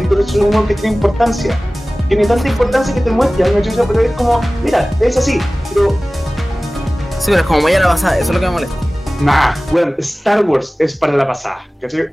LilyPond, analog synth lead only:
\new Staff \with { instrumentName = "Analog synth lead" } { \time 4/4 \key ees \minor \tempo 4 = 123 b8 r16 gis8. r4 bes8 r4 | r16 bes8 r16 gis8 r16 fis2 r16 | ees'8 r16 bes8. r4 des'8 r4 | r16 des'8 r16 bes8 r16 des'2 r16 |
ees'8 r16 bes8. r4 des'8 r4 | }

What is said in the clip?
Entonces es un hueón que tiene importancia. Tiene tanta importancia que te muestre, a mí me chucha, pero es como, mira, es así, pero Sí, pero es como muy a la pasada, eso es lo que me molesta. nah, weón, Star Wars es para la pasada, ¿cachai?